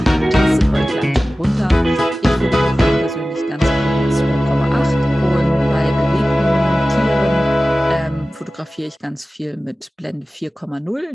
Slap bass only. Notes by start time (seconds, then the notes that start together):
0.06 D#2
0.34 C2
0.61 C#2
1.03 C#3
1.44 C#2
1.70 E2
2.25 B1
2.53 C2
2.80 C#2
3.62 C#2